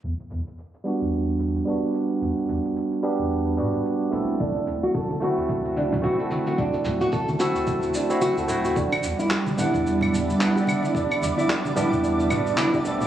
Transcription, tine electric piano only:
X:1
M:4/4
L:1/16
Q:"Swing 16ths" 1/4=110
K:Em
V:1 name="Tine electric piano"
z6 [G,B,DF]6 [G,B,DF]4- | [G,B,DF]6 [G,B,DG]4 [G,B,DF]4 [A,CEA]2- | [A,CEA]6 [A,CEF]6 [A,CEF]4- | [A,CEF]6 [A,CEA]4 z [A,CEF]3 [A,CEF] z |
z6 [G,B,Df]6 [G,B,Df]4- | [G,B,Df]6 [G,B,DG]4 [G,B,DF]4 [A,CEA]2 |]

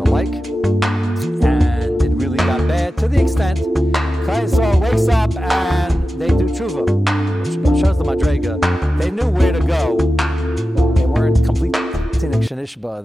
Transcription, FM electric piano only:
X:1
M:4/4
L:1/16
Q:1/4=77
K:Dm
V:1 name="FM electric piano"
[B,DFA]6- [B,DFA] [B,DFA]6- [B,DFA] z2 | [CEFA]6- [CEFA] [CEFA]8- [CEFA] | [CDFA]6- [CDFA] [CDFA]6- [CDFA] z2 | [CEFA]6- [CEFA] [CEFA]8- [CEFA] |]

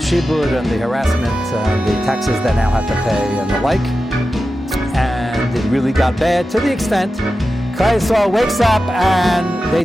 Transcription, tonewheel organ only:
X:1
M:4/4
L:1/16
Q:"Swing" 1/4=98
K:Bmix
V:1 name="Tonewheel organ"
z2 [DFAc] z3 [DFAc] z3 [DFAc] z3 [DFAc] z | z2 [=DFGB] z3 [DFGB] z3 [DFG=d] z3 [DFGc] z | z2 [DFAc] z3 [DFAB] z3 [DFAc] z3 [DFAc] z | z2 [DFAc] z3 [DFAc] z3 [DFAc] z3 [DFAd] z |]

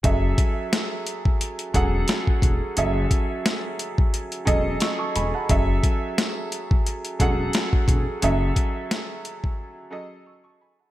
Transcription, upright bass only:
X:1
M:4/4
L:1/16
Q:"Swing 16ths" 1/4=88
K:F#dor
V:1 name="Upright bass" clef=bass
F,,,2 z8 E,,,2 z2 E,,, z | F,,,2 z8 E,,,2 z2 E,,, z | F,,,2 z8 E,,,2 z2 E,,, z | F,,,2 z12 z2 |]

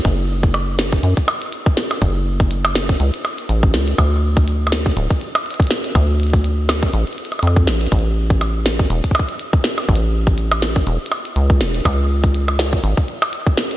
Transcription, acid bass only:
X:1
M:4/4
L:1/8
Q:"Swing 16ths" 1/4=122
K:C#phr
V:1 name="Acid bass" clef=bass
F,,,4 F,, z3 | F,,,4 C,, z A,,, C,, | D,,4 D,,, z3 | D,,4 A,,, z =F,, A,,, |
A,,,4 E,,, z3 | A,,,4 E,,, z C,, E,,, | C,,4 G,,, z3 |]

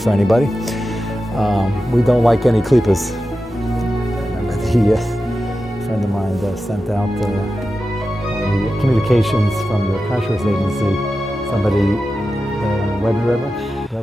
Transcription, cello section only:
X:1
M:4/4
L:1/16
Q:1/4=69
K:G#dor
V:1 name="Cello section"
=A6 G2 F4 G A G =E | F4 E4 F4 z4 | G3 A B c d B c6 B d | c6 B2 A4 G4 |]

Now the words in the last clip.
for anybody. Um, we don't like any klippas. I remember the. Uh, friend of mine uh, sent out uh, one of the communications from your kashrus agency. Somebody, the Webbe Rebbe, is that